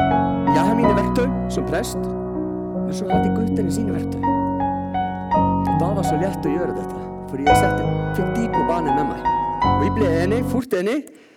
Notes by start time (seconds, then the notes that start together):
Already playing: F#1 F#2 C#3 C#4 A#4 C#5 E5 F#5
0.11 A#3 G#5
0.47 C#3 A#5
0.83 B1 B2 D#5 B5
1.20 F#3
1.57 F#4
1.94 F#3
2.35 D#4
2.75 F#3
3.10 F#1 F#2 A#4 F#5
3.51 C#3
3.90 A#3
4.23 C#4 A#5
4.60 G#5
4.94 F#5
5.31 D#5 A#5
5.36 F#1 F#2
5.67 G#5
5.73 D#3
6.04 D#5 F#5
6.10 D#4
6.45 F#4
7.47 G#1 B4 F#5
7.51 G#2
7.85 D#3
8.20 F#3
8.53 B3 A#5
8.88 G#5
9.25 A#5
9.62 F#1 F#2 F#5 B5
10.00 C#3
10.37 B3